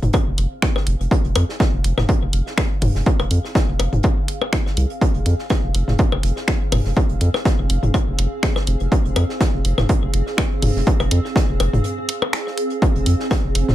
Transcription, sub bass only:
0.02 0.10 F1 medium
0.27 0.34 F1 medium
0.38 0.46 F1 medium
0.87 0.95 F1 medium
1.00 1.07 F1 medium
1.24 1.32 F1 medium
1.36 1.44 F2 loud
1.73 1.80 F1 medium
1.84 1.93 F1 medium
1.98 2.05 F1 medium
2.22 2.29 F1 medium
2.33 2.42 F1 medium
2.82 2.90 F1 medium
2.95 3.02 F1 medium
3.19 3.27 F1 loud
3.31 3.39 F2 loud
3.68 3.75 F1 medium
3.80 3.88 F1 medium
3.93 4.00 F1 medium
4.77 4.86 C2 loud
5.15 5.22 F1 loud
5.26 5.34 F2 loud
5.63 5.71 F1 medium
5.75 5.83 F1 loud
5.88 5.95 F1 medium
6.12 6.19 F1 medium
6.23 6.32 F1 medium
6.72 6.81 F1 medium
6.85 6.93 F1 medium
7.10 7.17 F1 medium
7.21 7.29 F2 loud
7.59 7.66 F1 medium
7.70 7.78 F1 medium
7.83 7.90 F1 medium
8.07 8.15 F1 medium
8.19 8.27 F1 medium
8.67 8.76 F1 medium
8.80 8.88 F1 medium
9.05 9.12 F1 medium
9.16 9.25 F2 loud
9.54 9.61 F1 medium
9.65 9.73 F1 medium
9.78 9.85 F1 medium
10.03 10.10 F1 medium
10.14 10.22 F1 medium
10.63 10.71 F1 medium
10.76 10.83 F1 medium
11.00 11.07 F1 medium
11.11 11.20 F2 loud
11.49 11.56 F1 medium
11.60 11.68 F1 loud
11.73 11.80 F1 medium
12.95 13.02 F1 medium
13.06 13.15 F2 loud
13.44 13.51 F1 medium
13.55 13.64 F1 medium
13.68 13.75 F1 medium

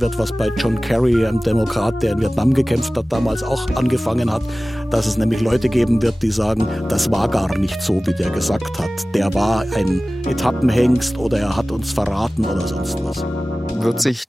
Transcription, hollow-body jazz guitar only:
0.56 0.90 G#3 medium
0.56 0.91 C#4 medium
0.56 0.91 D4 medium
3.14 3.30 F#3 medium
3.14 3.30 B3 medium
3.14 3.31 D#4 medium
3.70 3.85 F#3 medium
3.70 3.85 B3 medium
3.70 3.86 D#4 medium
5.34 6.02 G#3 medium
5.34 6.02 D4 medium
7.52 7.69 D5 medium
7.72 8.06 D#5 loud
8.08 8.24 C#5 medium
8.27 8.61 C5 medium
8.62 8.78 B4 medium
8.82 9.16 A#4 medium
9.18 9.34 C#4 soft
9.37 9.71 F4 medium
9.72 9.88 A#4 medium
9.90 10.08 G#4 medium
10.08 10.25 F4 medium
10.26 10.43 C#4 medium
10.45 10.80 A#3 medium
10.79 12.03 C#4 medium

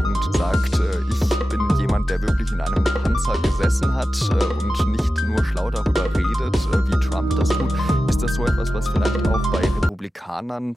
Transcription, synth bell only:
0.05 0.14 D#6 medium
0.15 0.51 C6 medium
0.53 0.72 F6 loud
0.73 1.09 D#6 medium
1.11 1.29 D6 medium
1.31 1.58 D#6 medium
1.60 1.69 C6 medium
1.69 2.06 D#6 medium
2.08 2.26 G6 loud
2.28 2.64 F6 medium
2.67 2.85 D#6 medium
2.85 3.13 F6 medium
3.15 3.24 D6 medium
3.25 3.61 C6 medium
3.64 3.82 F6 loud
3.83 4.19 D#6 medium
4.21 4.39 D6 medium
4.41 4.68 D#6 medium
4.70 4.79 C6 medium
4.80 5.16 D#6 medium
5.18 5.36 G6 loud
5.37 5.74 F6 medium
5.76 5.94 D#6 medium
5.96 6.23 F6 medium
6.24 6.33 D#6 medium
6.35 6.71 C6 medium
6.73 6.91 F6 loud
6.93 7.29 D#6 medium
7.30 7.49 D6 medium
7.50 7.78 D#6 medium
7.79 7.88 C6 medium
7.89 8.25 D#6 medium
8.28 8.46 G6 loud
8.47 8.84 F6 medium
8.86 9.04 D#6 medium
9.05 9.32 F6 medium
9.34 9.43 D6 medium
9.44 9.81 C6 medium
9.83 9.89 F6 loud

